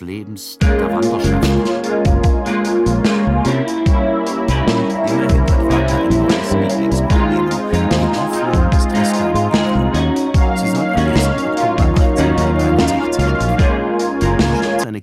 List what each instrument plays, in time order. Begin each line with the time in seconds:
0.60 analog polysynth G#3 A#3 C#4 F4, clean electric guitar G#3 A#3 F4, analog synth pad F4 A#4 G#5, kick, closed hi-hat
1.02 closed hi-hat
1.24 fretless electric bass F#1, clean electric guitar G#3 A#3 F4, closed hi-hat
1.42 fretless electric bass C#2, snare, closed hi-hat
1.65 snare, closed hi-hat
1.82 analog polysynth G#3 A#3 C#4 F4, closed hi-hat
2.05 fretless electric bass F#1, muted clean electric guitar stroke, kick, closed hi-hat
2.23 muted clean electric guitar stroke, kick, closed hi-hat
2.46 clean electric guitar G#3 A#3 F4, closed hi-hat
2.65 closed hi-hat
2.86 fretless electric bass A#1, closed hi-hat
3.05 clean electric guitar G#3 A#3 F4, snare, closed hi-hat
3.27 fretless electric bass C#2
3.45 fretless electric bass C3, clean electric guitar A#3 C#4 E4, analog synth pad E4 C#5 A#5, closed hi-hat
3.68 closed hi-hat
3.85 analog polysynth G3 A#3 C#4 E4, kick, closed hi-hat
4.26 closed hi-hat
4.48 fretless electric bass C2, clean electric guitar A#3 C#4 E4, closed hi-hat
4.67 fretless electric bass A#2, snare, closed hi-hat
4.90 closed hi-hat
5.07 analog polysynth G3 A#3 C#4 E4, analog synth pad C5, closed hi-hat
5.29 fretless electric bass C2, muted clean electric guitar stroke, kick, closed hi-hat
5.48 muted clean electric guitar stroke, kick, closed hi-hat
5.70 fretless electric bass C2, clean electric guitar A#3 C#4 E4, closed hi-hat
5.88 closed hi-hat
6.10 fretless electric bass A#1, closed hi-hat
6.28 clean electric guitar A#3 C#4 E4, snare, closed hi-hat
6.51 fretless electric bass G2
6.70 closed hi-hat
6.92 fretless electric bass C2, closed hi-hat
7.09 analog polysynth G#3 C4 D#4 F4, clean electric guitar G#3 D#4 F4, analog synth pad F4 D#5 G#5, kick, closed hi-hat
7.51 closed hi-hat
7.72 fretless electric bass F2, clean electric guitar G#3 D#4 F4, closed hi-hat
7.91 fretless electric bass D#2, snare, closed hi-hat
8.12 snare, closed hi-hat
8.31 analog polysynth G#3 C4 D#4 F4, closed hi-hat
8.53 fretless electric bass F2, muted clean electric guitar stroke, kick, closed hi-hat
8.72 muted clean electric guitar stroke, kick, closed hi-hat
8.94 clean electric guitar G#3 D#4 F4, closed hi-hat
9.14 closed hi-hat
9.34 fretless electric bass G#2, closed hi-hat
9.53 clean electric guitar G#3 D#4 G#4, snare, closed hi-hat
9.75 fretless electric bass C2
9.93 fretless electric bass D#2, clean electric guitar C#4 D#4 F#4, analog synth pad D#4 C#5, closed hi-hat
10.16 closed hi-hat
10.33 analog polysynth F#3 A#3 C#4 F5, kick, closed hi-hat
10.75 closed hi-hat
10.96 fretless electric bass D#2, clean electric guitar C#4 D#4 F#4, closed hi-hat
11.15 fretless electric bass C#2, snare, closed hi-hat
11.38 closed hi-hat
11.55 analog polysynth F#3 A#3 C#4 F4, closed hi-hat
11.77 fretless electric bass D#2, muted clean electric guitar stroke, kick, closed hi-hat
11.96 muted clean electric guitar stroke, kick, closed hi-hat
12.17 fretless electric bass D#2, clean electric guitar C#4 D#4 F#4, closed hi-hat
12.37 fretless electric bass D#2, closed hi-hat
12.59 closed hi-hat
12.77 clean electric guitar C#4 D#4 F4, snare, closed hi-hat
13.18 fretless electric bass C#2, closed hi-hat
13.40 fretless electric bass A#1, closed hi-hat
13.58 analog polysynth G#3 A#3 C#4 F4, clean electric guitar A#3 F4 G#4, analog synth pad F4 A#4 G#5, kick, closed hi-hat
13.99 closed hi-hat
14.21 fretless electric bass F#1, clean electric guitar A#3 F4 A#4, closed hi-hat
14.39 fretless electric bass C#2, snare, closed hi-hat
14.62 snare, closed hi-hat
14.80 analog polysynth G#3 A#3